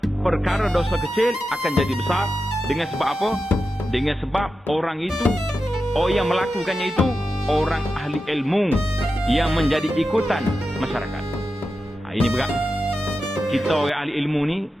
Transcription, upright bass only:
\new Staff \with { instrumentName = "Upright bass" } { \clef bass \time 3/4 \tempo 4 = 104 g,,2 r4 | g,,2 r4 | g,,2 r4 | g,,2 r4 |
g,,2 r4 | g,,2 r4 | g,,2 r4 | g,,2 r4 | }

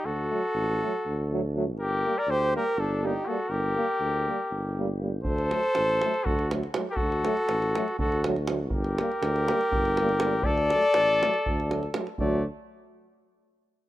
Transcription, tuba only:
\new Staff \with { instrumentName = "Tuba" } { \clef bass \time 7/8 \tempo 4 = 121 d,4 a,,4 d,4. | g,,4 d,4 g,,4. | g,,4 d,4 g,,4. | d,4 a,,4 d,4. |
d,4 a,,4 d,4. | g,,4 d,4 g,,4. | d,4 a,,4 d,4. | d,8 r2. | }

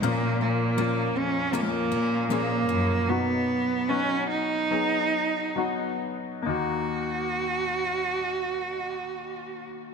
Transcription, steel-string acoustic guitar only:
\new Staff \with { instrumentName = "Steel-string acoustic guitar" } { \time 4/4 \key ees \minor \tempo 4 = 72 <bes, f'>4 bes4 <bes des' f'>8 des'8 <bes des' f'>8 bes8 | r1 | r1 | }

